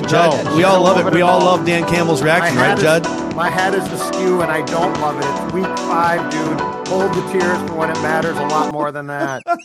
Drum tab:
HH |xxoxxxoxxxoxxxox|xxoxxxoxxxoxxxox|xxoxxxoxxxoxxxox|xxoxxxoxxxoxxxox|
SD |----o-------o---|----o-------o---|----o-------o---|----o-------o---|
BD |o---o---o---o---|o---o---o---o---|o---o---o---o---|o---o---o---o---|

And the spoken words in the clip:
Judd. No, we I all love love it. it We all all. love Dan Campbell's reaction, right, hat is- Judd? My head is askew, and I don't love it. It's week five, dude. Hold the tears for when it matters a lot more than that.